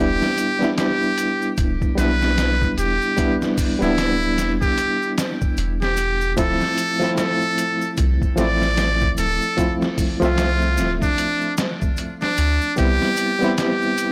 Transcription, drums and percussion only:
0.22 snare soft
0.22 shaker soft
0.38 closed hi-hat medium
0.38 shaker medium
0.62 snare soft
0.62 shaker soft
0.78 snare loud
0.78 closed hi-hat medium
0.78 shaker soft
1.02 shaker soft
1.18 closed hi-hat medium
1.18 shaker medium
1.42 shaker soft
1.57 kick loud
1.57 closed hi-hat medium
1.57 shaker soft
1.82 kick medium
1.82 shaker soft
1.98 snare soft
1.98 closed hi-hat medium
1.98 shaker medium
2.22 snare soft
2.22 shaker soft
2.38 snare loud
2.38 closed hi-hat medium
2.38 shaker medium
2.62 kick medium
2.62 shaker soft
2.78 closed hi-hat medium
2.78 shaker medium
3.02 shaker soft
3.17 kick loud
3.17 closed hi-hat medium
3.17 shaker soft
3.42 snare soft
3.42 shaker soft
3.58 kick medium
3.58 open hi-hat medium
3.58 shaker medium
3.82 snare soft
3.82 shaker soft
3.98 snare loud
3.98 closed hi-hat medium
3.98 shaker soft
4.22 shaker soft
4.38 snare soft
4.38 closed hi-hat medium
4.38 shaker medium
4.62 kick medium
4.62 shaker soft
4.78 closed hi-hat medium
4.78 shaker soft
5.02 shaker soft
5.18 snare loud
5.18 closed hi-hat medium
5.18 shaker medium
5.41 kick medium
5.41 shaker soft
5.57 closed hi-hat medium
5.57 shaker soft
5.82 snare soft
5.82 shaker soft
5.97 closed hi-hat medium
5.97 shaker medium
6.21 shaker soft
6.37 kick loud
6.37 closed hi-hat medium
6.37 shaker medium
6.61 snare soft
6.61 shaker soft
6.78 closed hi-hat medium
6.78 shaker medium
7.01 snare soft
7.01 shaker soft
7.17 snare loud
7.17 closed hi-hat medium
7.17 shaker medium
7.42 shaker soft
7.58 closed hi-hat medium
7.58 shaker medium
7.81 shaker soft
7.97 kick loud
7.97 closed hi-hat medium
7.97 shaker medium
8.22 kick medium
8.22 shaker soft
8.38 snare soft
8.38 closed hi-hat medium
8.38 shaker medium
8.62 snare soft
8.62 shaker soft
8.77 snare loud
8.77 closed hi-hat medium
8.77 shaker soft
9.01 kick medium
9.01 shaker soft
9.17 closed hi-hat medium
9.17 shaker medium
9.42 shaker soft
9.58 kick loud
9.58 closed hi-hat medium
9.58 shaker soft
9.82 snare soft
9.82 shaker soft
9.98 kick medium
9.98 open hi-hat medium
9.98 shaker medium
10.22 snare soft
10.22 shaker soft
10.38 snare loud
10.38 closed hi-hat medium
10.38 shaker medium
10.62 shaker soft
10.77 snare soft
10.77 closed hi-hat medium
10.77 shaker medium
11.02 kick medium
11.02 shaker soft
11.18 closed hi-hat medium
11.18 shaker medium
11.41 shaker soft
11.57 snare loud
11.57 closed hi-hat medium
11.57 shaker medium
11.82 kick medium
11.82 shaker soft
11.97 closed hi-hat medium
11.97 shaker soft
12.21 snare medium
12.21 shaker soft
12.37 closed hi-hat medium
12.37 shaker medium
12.61 shaker soft
12.77 kick loud
12.77 closed hi-hat medium
12.77 shaker soft
13.02 snare soft
13.02 shaker soft
13.17 closed hi-hat medium
13.17 shaker medium
13.42 snare soft
13.42 shaker soft
13.58 snare loud
13.58 closed hi-hat medium
13.58 shaker medium
13.82 shaker soft
13.98 closed hi-hat medium
13.98 shaker medium

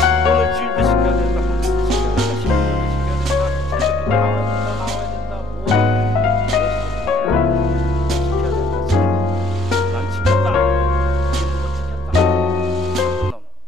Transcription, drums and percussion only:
0.80 brush sweep soft
1.62 hi-hat pedal medium
1.90 snare medium
2.17 snare medium
2.44 brush sweep soft
2.44 kick medium
2.44 ride medium
3.25 snare soft
3.25 hi-hat pedal soft
3.79 snare soft
4.06 brush sweep soft
4.87 snare soft
4.87 hi-hat pedal soft
5.67 brush sweep soft
5.67 snare soft
6.48 snare soft
6.48 hi-hat pedal soft
7.29 brush sweep soft
8.09 snare soft
8.09 hi-hat pedal medium
8.89 brush sweep soft
8.89 snare soft
9.71 snare soft
9.71 hi-hat pedal soft
10.25 snare soft
10.52 brush sweep soft
11.33 snare soft
11.33 hi-hat pedal soft
12.14 brush sweep soft
12.14 snare soft
12.95 snare soft
12.95 hi-hat pedal medium

